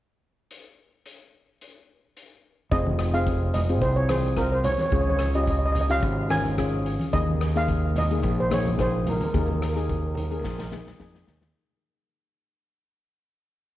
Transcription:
0.51 closed hi-hat
1.06 closed hi-hat
1.61 closed hi-hat
2.17 closed hi-hat
2.71 fingered electric bass F1, steel pan C4 F4 G#4 D#5, kick, closed hi-hat
2.87 high conga
2.99 cross-stick, closed hi-hat
3.14 steel pan C4 F4 G#4 F5, closed hi-hat
3.27 kick, closed hi-hat
3.54 steel pan D#5, closed hi-hat, low conga
3.69 steel pan C4 F4 G#4, closed hi-hat
3.81 fingered electric bass C2, steel pan C5, kick, closed hi-hat
3.96 steel pan C#5
4.09 steel pan C4 F4 G#4 C5, cross-stick, closed hi-hat, high conga
4.24 closed hi-hat
4.37 steel pan C4 F4 A#4, kick, cross-stick, closed hi-hat
4.52 steel pan C5
4.64 steel pan C#5, closed hi-hat, low conga
4.72 steel pan C#5
4.78 steel pan C#5, closed hi-hat, high conga
4.86 steel pan C#5
4.92 fingered electric bass C#2, steel pan C#4 F4 G#4 C#5, kick, closed hi-hat
5.01 steel pan C#5
5.07 steel pan C#5, high conga
5.17 steel pan C#5, cross-stick, closed hi-hat
5.34 steel pan C#4 F4 G4 D#5, closed hi-hat
5.44 steel pan D#5, kick, closed hi-hat
5.50 steel pan D#5
5.59 steel pan D#5
5.65 steel pan D#5
5.72 steel pan D#5, closed hi-hat, low conga
5.81 steel pan D#5
5.89 steel pan C#4 F4 G4 F5, closed hi-hat
6.02 fingered electric bass G#1, kick, closed hi-hat
6.29 steel pan C#4 F4 A#4 G#5, cross-stick, closed hi-hat, high conga
6.44 closed hi-hat, low conga
6.58 steel pan C#4 F4 G#4, kick, cross-stick, closed hi-hat
6.86 closed hi-hat
6.99 closed hi-hat, high conga
7.13 fingered electric bass D#2, steel pan A#3 D#4 G#4 D#5, kick, closed hi-hat
7.27 high conga
7.41 cross-stick, closed hi-hat
7.55 steel pan A#3 D#4 G#4 F5, closed hi-hat
7.68 kick, closed hi-hat
7.96 steel pan D#5, closed hi-hat, low conga
8.11 steel pan A#3 D#4 G#4, closed hi-hat
8.23 fingered electric bass A#1, kick, closed hi-hat
8.40 steel pan C5
8.51 steel pan A#3 D#4 G#4 C#5, cross-stick, closed hi-hat, high conga
8.65 closed hi-hat, low conga
8.78 steel pan A#3 D#4 G#4 C5, kick, cross-stick, closed hi-hat
9.06 steel pan A#4, closed hi-hat, low conga
9.17 steel pan A#4, high conga
9.21 steel pan A#4, closed hi-hat
9.30 steel pan A#4
9.34 fingered electric bass D#2, steel pan A#3 D#4 G#4 A#4, kick, closed hi-hat
9.46 steel pan A#4, high conga
9.55 steel pan A#4
9.61 steel pan A#4, cross-stick, closed hi-hat
9.69 steel pan A#4
9.75 steel pan A#3 D#4 G#4 A#4, closed hi-hat
9.84 steel pan A#4
9.89 steel pan A#4, kick, closed hi-hat
9.96 steel pan A#4
10.07 steel pan A#4
10.14 steel pan A#4, closed hi-hat, low conga
10.20 steel pan A#4
10.30 steel pan A#3 D#4 G#4 A#4, closed hi-hat
10.37 steel pan A#4
10.41 fingered electric bass A#1, steel pan A#4, kick, snare
10.50 steel pan A#4
10.58 steel pan A#4, snare
10.72 steel pan A#3 D#4 G#4, snare, high conga
10.86 snare, low conga
11.00 fingered electric bass F2, steel pan A#3 D#4 G#4, kick, snare
11.14 snare
11.27 fingered electric bass D#2, snare, low conga
11.42 snare, high conga

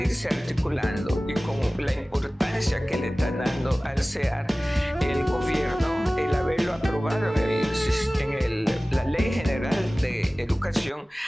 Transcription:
Already playing: tenor saxophone B3
0.05 upright bass A1, kick, closed hi-hat
0.31 upright bass B1, snare, closed hi-hat
0.44 closed hi-hat
0.57 upright bass F1, kick, closed hi-hat
0.82 upright bass F#1, upright piano F#3 A3 C#4 A4, kick, closed hi-hat
0.97 closed hi-hat
1.09 upright bass G1, upright piano F#3 A3 C#4 G4, kick, closed hi-hat
1.15 upright piano A4
1.35 upright bass A1, snare, closed hi-hat
1.50 snare
1.62 kick, snare, closed hi-hat
1.75 upright bass A1
1.88 upright bass F#1, kick, closed hi-hat
2.14 upright bass G1, kick, closed hi-hat
2.40 upright bass A1, snare, closed hi-hat
2.53 upright piano F#4 A4, closed hi-hat
2.66 upright bass F1, upright piano B4, kick, closed hi-hat
2.81 upright piano A4 C#5
2.93 upright bass F#1, upright piano F#3 B3 D4 B4, closed hi-hat
3.18 upright bass A1, upright piano F#3 B3 D4 A#4, kick, closed hi-hat
3.25 upright piano B4
3.45 upright bass B1, snare, closed hi-hat
3.71 kick, closed hi-hat
3.84 upright bass B1
3.97 upright bass G1, kick, closed hi-hat
4.23 upright bass A1, kick, closed hi-hat
4.49 upright bass B1, tenor saxophone D4, snare, closed hi-hat
4.63 closed hi-hat
4.76 upright bass D#1, kick, closed hi-hat
4.95 tenor saxophone F4
5.00 upright bass E1, upright piano G3 B3 E4 B4, tenor saxophone F#4, kick, closed hi-hat
5.14 closed hi-hat
5.27 upright bass F#1, upright piano G3 B3 E4 A4, kick, closed hi-hat
5.34 upright piano B4
5.40 snare
5.54 snare, closed hi-hat
5.67 snare
5.78 upright bass G1, tenor saxophone E4, kick, snare, closed hi-hat
6.06 upright bass G1, tenor saxophone F#4, kick, closed hi-hat
6.32 upright bass E1, kick, closed hi-hat
6.58 upright bass G1, snare, closed hi-hat
6.83 upright bass A1, upright piano A3 C#4 E4 C#5, tenor saxophone G4, kick, closed hi-hat
7.10 tenor saxophone A4, closed hi-hat
7.35 upright bass A1, upright piano A3 C#4 E4 C#5, kick, closed hi-hat
7.62 upright bass B1, snare, closed hi-hat
7.75 snare
7.88 kick, closed hi-hat
8.01 upright bass C#2
8.14 upright bass C#2, kick, closed hi-hat
8.40 upright bass A1, kick, closed hi-hat
8.66 upright bass B1, upright piano G5, snare, closed hi-hat
8.92 upright bass F1, upright piano A5, kick, closed hi-hat
9.17 upright bass F#1, upright piano A3 C#4 F#4 C#5, kick, closed hi-hat
9.32 closed hi-hat
9.44 upright bass G1, upright piano A3 C#4 F#4 C#5, kick, closed hi-hat
9.71 upright bass A1, snare, closed hi-hat
9.85 snare
9.97 kick, closed hi-hat
10.10 upright bass A1
10.23 upright bass F#1, kick, closed hi-hat
10.49 upright bass G1, kick, closed hi-hat
10.76 upright bass A1, snare, closed hi-hat

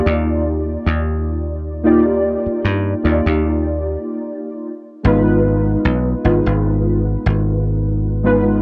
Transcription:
Already playing: synth keys A#3 D#4 F4 G4 D5
0.06 slap bass D#2
0.86 slap bass D#2
1.83 synth keys A#3 D#4 F4 G4 D5
2.46 muted slap bass stroke
2.65 slap bass G2
3.03 slap bass D#2, synth keys A#3 D#4 F4 G4 D5
3.26 slap bass D#2
5.03 slap bass G#1, synth keys G#3 B3 D#4 F4 B4
5.85 slap bass B1
6.24 slap bass G#1, synth keys G#3 B3 D#4 F4 B4
6.46 slap bass G#1
7.26 slap bass G#1
8.23 synth keys G#3 B3 D#4 F4 B4

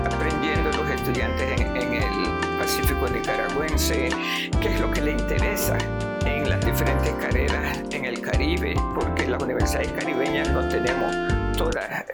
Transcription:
Already playing: upright bass C2, tine electric piano G3 A#3 C4 F4 A#4, clean electric guitar F4 A#4 C5, tenor saxophone G4
0.11 tine electric piano G3 A#3 C4 F4 A#4, cross-stick, closed hi-hat
0.30 upright bass D2, closed hi-hat
0.55 kick, closed hi-hat
0.72 clean electric guitar F4 A#4 C5, cross-stick, closed hi-hat
0.98 upright bass C2, closed hi-hat
1.15 tenor saxophone C4, closed hi-hat
1.19 upright bass D#2
1.39 closed hi-hat
1.56 upright bass D2, tine electric piano F3 C4 D4 E4 G4, tenor saxophone D4, kick, closed hi-hat
1.81 closed hi-hat
2.00 clean electric guitar F4 G4 C5, tenor saxophone G4, kick, closed hi-hat
2.21 tine electric piano C4 D4 E4 F4 A4, closed hi-hat
2.26 upright bass E2
2.42 cross-stick, closed hi-hat
2.63 closed hi-hat
2.83 upright bass D2, clean electric guitar F4 G4, kick, closed hi-hat
2.88 clean electric guitar C5
3.07 upright bass D3, closed hi-hat
3.24 clean electric guitar F4 G4, tenor saxophone G4, closed hi-hat
3.29 clean electric guitar C5
3.47 tine electric piano F3 C4 D4 E4 G4, closed hi-hat
3.52 muted upright bass stroke, cross-stick
3.68 tenor saxophone E4, closed hi-hat
3.72 upright bass D2
3.94 closed hi-hat
4.10 clean electric guitar F4 G4 C5, cross-stick, closed hi-hat
4.36 closed hi-hat
4.52 upright bass G1, tine electric piano F3 G3 A#3 D4 G4, tenor saxophone E4, kick, closed hi-hat
4.61 tine electric piano A4
4.77 closed hi-hat
4.95 tenor saxophone D4, closed hi-hat
5.19 closed hi-hat
5.37 clean electric guitar A#3 F4, kick, closed hi-hat
5.42 clean electric guitar A4
5.59 tine electric piano G3 A#3 D4 F4 G4, closed hi-hat
5.64 upright bass A1
5.80 cross-stick, closed hi-hat
6.00 closed hi-hat
6.21 upright bass G1, clean electric guitar A#3 F4, kick, closed hi-hat
6.26 clean electric guitar A4
6.45 upright bass G2, closed hi-hat
6.62 upright bass C2, tine electric piano G3 A#3 C4 F4 A#4, kick, closed hi-hat
6.66 clean electric guitar F4 A#4 C5
6.86 tine electric piano G3 A#3 C4 F4 C5, cross-stick, closed hi-hat
7.06 closed hi-hat
7.31 upright bass D2, kick, closed hi-hat
7.48 clean electric guitar F4 A#4 C5, cross-stick, closed hi-hat
7.74 closed hi-hat
7.91 closed hi-hat
8.16 closed hi-hat
8.32 upright bass D2, tine electric piano F3 C4 D4 E4 G4, kick, closed hi-hat
8.57 closed hi-hat
8.76 clean electric guitar F4 G4 C5, kick, closed hi-hat
8.98 tine electric piano C4 D4 E4 F4 A4, closed hi-hat
9.02 upright bass E2
9.19 cross-stick, closed hi-hat
9.40 closed hi-hat
9.60 upright bass D2, tenor saxophone D4, clean electric guitar F4 G4 C5, kick, closed hi-hat
9.84 upright bass D3, closed hi-hat
10.01 tenor saxophone E4, clean electric guitar F4, closed hi-hat
10.05 clean electric guitar G4 C5
10.24 tine electric piano F3 C4 D4 A4 E5, cross-stick, closed hi-hat
10.29 muted upright bass stroke
10.45 upright bass D2, tenor saxophone F4, closed hi-hat
10.70 closed hi-hat
10.87 clean electric guitar F4 G4 C5, cross-stick, closed hi-hat
11.12 closed hi-hat
11.29 upright bass G1, tine electric piano G3 A#3 D4 F4 A4, kick, closed hi-hat
11.54 closed hi-hat

